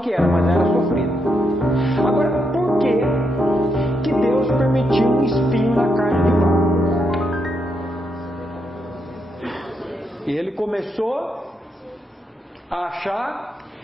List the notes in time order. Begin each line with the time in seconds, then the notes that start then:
0.18 F2 F3
0.54 G#3 D#4 F4 G4
0.90 C2 C3
1.25 G#3 D#4 F4 G4
1.61 C2 C3
1.97 G#3 D#4 F4 G4
2.33 C2
2.67 G#3 D#4 F4 G4
3.02 C2
3.38 G#3 D#4 F4 G4
3.74 C2
4.11 G#3 D#4 F4 G4
4.49 C2 C3
4.89 G#3 D#4 F4 G4
5.32 C2 C3
5.76 G#3 D#4 F4 G4
6.12 F2
6.18 F3
6.24 G#3
6.30 D#4
6.36 G3
6.75 A#4
6.83 D5
6.91 F5
6.99 G#5
7.10 C6
7.20 D#6
7.33 G6
7.45 A#6